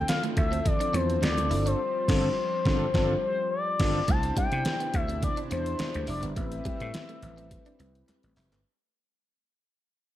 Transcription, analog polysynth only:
0.00 1.47 C4 medium
0.00 1.47 E4 medium
0.00 1.47 F4 medium
0.00 1.48 A4 medium
1.50 1.79 C4 medium
1.50 1.79 D4 medium
1.50 1.79 F4 medium
1.50 1.80 A4 medium
2.07 2.27 C4 loud
2.07 2.28 D4 medium
2.07 2.28 F4 loud
2.07 2.28 A4 loud
2.65 2.85 C4 loud
2.65 2.85 D4 loud
2.65 2.85 F4 loud
2.65 2.86 A4 loud
2.93 3.13 C4 loud
2.93 3.14 D4 loud
2.93 3.14 F4 loud
2.93 3.14 A4 loud
3.79 3.99 C4 loud
3.79 3.99 D4 loud
3.79 4.00 F4 loud
3.79 4.00 A4 loud
4.08 6.33 D4 medium
4.08 6.33 E4 medium
4.08 6.33 G4 medium
4.08 6.33 C5 medium
6.36 8.61 C4 medium
6.36 8.61 E4 medium
6.36 8.62 G4 medium
6.36 8.62 B4 medium

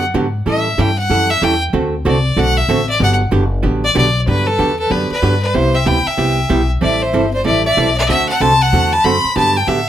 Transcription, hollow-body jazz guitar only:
0.14 0.26 D3 medium
0.14 0.26 F#3 medium
0.14 0.26 B3 medium
0.14 0.26 D4 medium
0.14 0.26 G4 medium
0.46 0.67 E3 medium
0.46 0.67 G3 medium
0.46 0.67 C#4 medium
0.46 0.68 E4 medium
0.46 0.68 A4 medium
0.78 0.89 E3 medium
0.78 0.90 G3 medium
0.78 0.90 C#4 medium
0.78 0.90 E4 medium
0.78 0.90 A4 medium
1.10 1.31 E3 medium
1.10 1.31 G3 medium
1.10 1.31 C#4 medium
1.10 1.31 E4 medium
1.10 1.31 A4 medium
1.42 1.53 E3 medium
1.42 1.53 G3 medium
1.42 1.53 C#4 medium
1.42 1.54 E4 medium
1.42 1.54 A4 medium
1.73 1.94 D3 medium
1.73 1.94 A3 medium
1.73 1.94 C4 medium
1.73 1.94 F#4 medium
1.73 1.95 A4 medium
2.05 2.16 D3 medium
2.05 2.17 A3 medium
2.05 2.17 C4 medium
2.05 2.17 F#4 medium
2.05 2.17 A4 medium
2.37 2.58 D3 medium
2.37 2.58 A3 medium
2.37 2.58 C4 medium
2.37 2.58 F#4 medium
2.37 2.58 A4 medium
2.69 2.80 D3 medium
2.69 2.80 A3 medium
2.69 2.80 C4 medium
2.69 2.80 F#4 medium
2.69 2.80 A4 medium
2.99 3.21 D3 medium
2.99 3.21 F#3 medium
2.99 3.21 B3 medium
2.99 3.21 D4 medium
2.99 3.22 G4 medium
3.31 3.43 D3 medium
3.31 3.43 F#3 medium
3.31 3.43 B3 medium
3.31 3.43 D4 medium
3.31 3.44 G4 medium
3.63 3.84 D3 medium
3.63 3.84 F#3 medium
3.63 3.84 B3 medium
3.63 3.84 D4 medium
3.63 3.85 G4 medium
3.95 4.07 D3 medium
3.95 4.07 F#3 medium
3.95 4.07 B3 medium
3.95 4.07 D4 medium
3.95 4.07 G4 medium
4.27 4.48 D3 medium
4.27 4.48 F#3 medium
4.27 4.49 B3 medium
4.27 4.49 D4 medium
4.27 4.49 G4 medium
4.59 4.70 D3 medium
4.59 4.70 F#3 medium
4.59 4.70 B3 medium
4.59 4.71 D4 medium
4.59 4.71 G4 medium
4.90 5.11 D3 medium
4.90 5.11 F#3 medium
4.90 5.12 B3 medium
4.90 5.12 D4 medium
4.90 5.12 G4 medium
5.22 5.34 D3 medium
5.22 5.34 F#3 medium
5.22 5.34 B3 medium
5.22 5.34 D4 medium
5.22 5.34 G4 medium
5.54 5.75 C3 medium
5.54 5.75 G3 medium
5.54 5.75 B3 medium
5.54 5.76 E4 medium
5.54 5.76 G4 medium
5.85 5.97 C3 medium
5.85 5.98 G3 medium
5.85 5.98 B3 medium
5.85 5.98 E4 medium
5.85 5.98 G4 medium
6.18 6.39 C3 medium
6.18 6.39 G3 medium
6.18 6.39 B3 medium
6.18 6.39 E4 medium
6.18 6.39 G4 medium
6.49 6.61 C3 medium
6.49 6.61 G3 medium
6.49 6.61 B3 medium
6.49 6.61 E4 medium
6.49 6.61 G4 medium
6.81 7.02 E3 medium
6.81 7.02 G3 medium
6.81 7.02 C4 medium
6.81 7.03 E4 medium
6.81 7.03 A4 medium
7.13 7.25 E3 medium
7.13 7.25 G3 medium
7.13 7.25 C4 medium
7.13 7.25 E4 medium
7.13 7.25 A4 medium
7.44 7.66 E3 medium
7.44 7.66 G3 medium
7.44 7.66 C4 medium
7.44 7.66 E4 medium
7.44 7.66 A4 medium
7.77 7.88 E3 medium
7.77 7.89 G3 medium
7.77 7.89 C4 medium
7.77 7.89 E4 medium
7.77 7.89 A4 medium
8.08 8.29 D3 medium
8.08 8.30 A3 medium
8.08 8.30 C4 medium
8.08 8.30 F#4 medium
8.08 8.30 A4 medium
8.41 8.52 D3 medium
8.41 8.52 A3 medium
8.41 8.52 C4 medium
8.41 8.52 F#4 medium
8.41 8.53 A4 medium
8.73 8.93 D3 medium
8.73 8.93 A3 medium
8.73 8.94 C4 medium
8.73 8.94 F#4 medium
8.73 8.94 A4 medium
9.04 9.15 D3 medium
9.04 9.16 A3 medium
9.04 9.16 C4 medium
9.04 9.16 F#4 medium
9.04 9.16 A4 medium
9.36 9.57 D3 medium
9.36 9.57 F#3 medium
9.36 9.57 B3 medium
9.36 9.57 D4 medium
9.36 9.57 G4 medium
9.67 9.79 D3 medium
9.67 9.79 F#3 medium
9.67 9.79 B3 medium
9.67 9.79 D4 medium
9.67 9.79 G4 medium

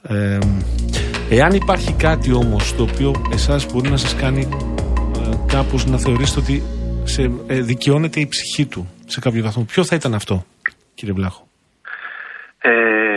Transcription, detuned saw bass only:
0.42 1.68 A#1 loud
1.70 2.62 G#1 medium
2.60 3.16 A#1 medium
3.15 3.50 B1 medium
3.87 4.41 A#1 medium
4.42 4.59 C#2 medium
4.60 4.77 A#1 medium
4.78 6.05 A#1 loud
6.24 7.29 A#1 loud

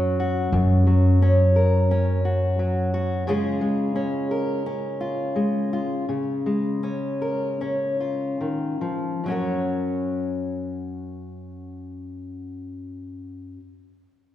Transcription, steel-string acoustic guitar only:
0.00 0.52 F#2 medium
0.00 0.86 F#3 medium
0.00 1.22 C#4 soft
0.00 0.18 F#4 soft
0.00 0.49 A#4 medium
0.20 0.49 F#4 medium
0.53 3.27 F#2 medium
0.87 2.58 F#3 soft
1.22 1.91 C#4 soft
1.56 3.23 A#4 soft
1.91 3.28 C#4 soft
2.25 2.93 F#4 soft
2.59 3.27 F#3 soft
2.94 3.23 F#4 medium
3.27 6.07 C#3 medium
3.27 3.61 G#3 soft
3.27 3.95 C#4 medium
3.27 4.99 F4 soft
3.27 4.31 G#4 medium
3.61 5.34 G#3 soft
3.96 4.66 C#4 soft
4.31 6.05 A#4 soft
4.66 6.83 C#4 soft
5.01 5.72 F4 soft
5.36 6.04 G#3 soft
5.73 6.05 F4 soft
6.09 8.40 C#3 medium
6.46 9.20 G#3 soft
6.83 7.60 C#4 soft
7.22 9.20 A#4 soft
7.61 9.20 C#4 soft
8.00 9.20 F4 soft
8.41 8.81 D#3 soft
8.81 9.24 F3 soft
9.24 13.55 F#2 soft
9.24 13.58 F#3 soft
9.28 13.60 C#4 soft
9.28 13.61 F#4 soft
9.28 13.63 A#4 soft

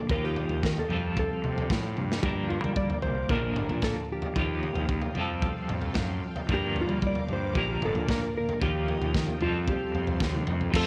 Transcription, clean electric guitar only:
0.09 0.88 D#3 medium
0.09 0.89 F3 medium
0.09 0.88 A#3 medium
0.09 0.91 F4 medium
0.09 0.89 G4 medium
0.89 2.23 F3 medium
0.89 2.22 G3 medium
0.89 2.22 C4 medium
0.89 2.25 F4 medium
0.89 2.23 A4 medium
2.22 3.28 G2 medium
2.22 3.28 D3 medium
2.22 3.30 F3 medium
2.22 3.29 A#3 medium
2.22 3.29 D4 medium
2.22 3.29 A#4 medium
3.29 4.34 A#2 medium
3.29 4.34 D3 medium
3.29 4.36 F3 medium
3.29 4.35 A#3 medium
3.29 4.36 D4 medium
3.29 4.36 A#4 loud
4.35 5.14 D#3 medium
4.35 5.15 F3 medium
4.35 5.15 A#3 medium
4.35 5.17 F4 medium
4.35 5.16 G4 medium
5.15 6.49 F3 medium
5.15 6.47 G3 medium
5.15 6.48 C4 medium
5.15 6.51 F4 medium
5.19 6.49 A4 loud
6.48 7.53 G2 medium
6.48 7.54 D3 medium
6.48 7.55 F3 medium
6.48 7.55 A#3 medium
6.48 7.55 D4 medium
6.52 7.55 A#4 medium
7.54 8.60 A#2 medium
7.54 8.59 D3 medium
7.54 8.60 F3 medium
7.54 8.61 A#3 medium
7.54 8.61 D4 medium
7.59 8.62 A#4 medium
8.60 9.39 D#3 medium
8.60 9.38 F3 medium
8.60 9.40 A#3 medium
8.60 9.40 F4 medium
8.60 9.40 G4 medium
9.39 10.69 F3 medium
9.39 10.71 G3 medium
9.39 10.72 C4 medium
9.39 10.72 F4 medium
9.43 10.72 A4 medium
10.70 10.87 F3 medium
10.70 10.87 A3 loud
10.70 10.87 C4 medium
10.70 10.87 F4 medium
10.70 10.87 A4 medium

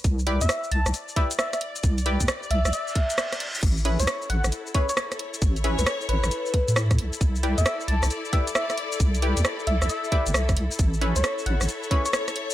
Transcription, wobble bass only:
0.04 0.39 C2 loud
0.41 0.48 E2 medium
0.72 0.85 C2 medium
0.86 0.93 C2 medium
1.84 2.18 C2 loud
2.21 2.27 E2 loud
2.51 2.64 C2 medium
2.65 2.72 C2 medium
3.63 3.97 A1 loud
4.00 4.07 C#2 medium
4.30 4.43 A1 medium
4.44 4.51 A1 medium
5.42 5.76 A1 loud
5.79 5.86 C#2 medium
6.09 6.22 A1 loud
6.24 6.30 A1 medium
6.68 7.00 A2 loud
6.99 7.12 C2 medium
7.21 7.55 C2 loud
7.58 7.65 E2 medium
7.88 8.01 C2 loud
8.03 8.10 C2 medium
9.00 9.34 C2 loud
9.37 9.44 E2 loud
9.67 9.80 C2 loud
9.82 9.89 C2 medium
10.27 10.33 G1 loud
10.34 10.50 C2 medium
10.49 10.56 G1 medium
10.57 10.70 C2 medium
10.79 11.14 A1 loud
11.16 11.23 C#2 medium
11.46 11.59 A1 loud
11.61 11.68 A1 medium

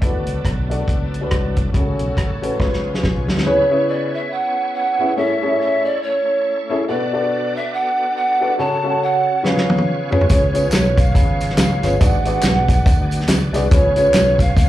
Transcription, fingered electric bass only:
0.02 0.23 D2 medium
0.27 0.42 C#2 medium
0.45 0.81 B1 medium
0.88 1.24 C#2 medium
1.32 1.68 C2 medium
1.74 1.96 C#2 medium
2.00 2.14 B1 medium
2.17 2.60 A1 medium
2.60 2.96 C#2 medium
3.04 3.29 B1 medium
3.29 3.43 D2 medium
10.30 10.66 C#2 loud
10.73 11.17 B1 medium
11.15 11.52 G#1 medium
11.59 11.80 C#2 loud
11.84 11.98 G1 medium
12.01 12.37 G#1 loud
12.44 12.80 B1 loud
12.86 13.22 D2 loud
13.29 13.50 C#2 medium
13.54 13.69 C2 loud
13.71 14.08 C#2 loud
14.14 14.50 B1 medium
14.57 14.68 C#2 loud

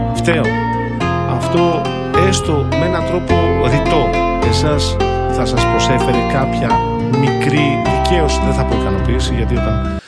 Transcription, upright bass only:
0.00 0.14 A#1 loud
0.15 0.97 A#1 medium
1.01 2.11 F1 loud
2.15 2.42 F1 loud
2.44 3.25 F1 medium
3.30 4.39 F1 loud
4.43 4.70 F1 loud
4.72 5.53 F1 medium
5.56 6.67 A#1 loud
6.71 6.98 A#1 loud
7.00 7.81 A#1 medium
7.85 8.95 C2 loud
8.98 9.26 C2 loud
9.27 9.81 C2 medium
9.84 9.97 D2 medium

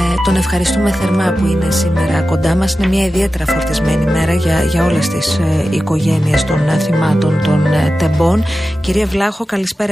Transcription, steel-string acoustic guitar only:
0.00 0.15 D3 medium
0.00 0.15 F3 medium
0.00 0.15 B3 medium
0.00 0.15 D4 medium
0.00 0.16 G4 medium
0.28 0.40 D3 medium
0.28 0.40 F3 medium
0.28 0.40 B3 medium
0.28 0.40 D4 medium
0.28 0.40 G4 medium
0.64 0.86 C3 medium
0.64 0.87 G3 medium
0.64 0.87 C4 medium
0.64 0.87 D4 medium
0.64 0.87 G4 medium
0.99 1.11 C3 medium
0.99 1.11 G3 medium
0.99 1.12 C4 medium
0.99 1.12 D4 medium
0.99 1.12 G4 medium
1.35 1.58 C3 medium
1.35 1.58 G3 medium
1.35 1.58 C4 medium
1.35 1.58 D4 medium
1.35 1.58 G4 medium
1.71 1.83 C3 medium
1.71 1.83 G3 medium
1.71 1.83 C4 medium
1.71 1.83 D4 medium
1.71 1.83 G4 medium
2.07 2.29 F3 medium
2.07 2.29 C4 medium
2.07 2.29 F4 medium
2.07 2.29 G4 medium
2.43 2.54 F3 medium
2.43 2.54 C4 medium
2.43 2.55 F4 medium
2.43 2.55 G4 medium
2.78 3.00 F3 medium
2.78 3.00 C4 medium
2.78 3.01 F4 medium
2.78 3.01 G4 medium
3.14 3.25 F3 medium
3.14 3.26 C4 medium
3.14 3.26 F4 medium
3.14 3.26 G4 medium
3.50 3.72 D3 medium
3.50 3.72 A3 medium
3.50 3.73 C4 medium
3.50 3.73 F#4 medium
3.50 3.73 A4 medium
3.84 3.97 D3 medium
3.84 3.97 A3 medium
3.84 3.97 C4 medium
3.84 3.97 F#4 medium
3.84 3.97 A4 medium
4.21 4.43 D3 medium
4.21 4.43 A3 medium
4.21 4.44 C4 medium
4.21 4.43 F#4 medium
4.21 4.44 A4 medium
4.55 4.68 D3 medium
4.55 4.68 A3 medium
4.55 4.68 C4 medium
4.55 4.68 F#4 medium
4.55 4.68 A4 medium
4.92 5.14 G3 medium
4.92 5.14 B3 medium
4.92 5.15 D4 medium
4.92 5.15 A4 medium
5.28 5.40 G3 medium
5.28 5.40 B3 medium
5.28 5.40 D4 medium
5.28 5.40 A4 medium
5.64 5.86 G3 medium
5.64 5.86 B3 medium
5.64 5.86 D4 medium
5.64 5.87 A4 medium
5.99 6.11 G3 medium
5.99 6.11 B3 medium
5.99 6.11 D4 medium
5.99 6.11 A4 medium
6.35 6.57 C3 medium
6.35 6.57 G3 medium
6.35 6.57 B3 medium
6.35 6.57 E4 medium
6.35 6.58 G4 medium
6.71 6.82 C3 medium
6.71 6.82 G3 medium
6.71 6.83 B3 medium
6.71 6.83 E4 medium
6.71 6.83 G4 medium
7.06 7.29 C3 medium
7.06 7.29 G3 medium
7.06 7.29 B3 medium
7.06 7.29 E4 medium
7.06 7.29 G4 medium
7.42 7.54 C3 medium
7.42 7.54 G3 medium
7.42 7.54 B3 medium
7.42 7.54 E4 medium
7.42 7.54 G4 medium
7.76 7.99 F3 medium
7.76 7.99 C4 medium
7.76 8.00 E4 medium
7.76 8.00 A4 medium
8.13 8.25 F3 medium
8.13 8.25 C4 medium
8.13 8.25 E4 medium
8.13 8.25 A4 medium
8.49 8.71 F3 medium
8.49 8.71 C4 medium
8.49 8.72 E4 medium
8.49 8.72 A4 medium
8.85 8.96 F3 medium
8.85 8.97 C4 medium
8.85 8.97 E4 medium
8.85 8.97 A4 medium

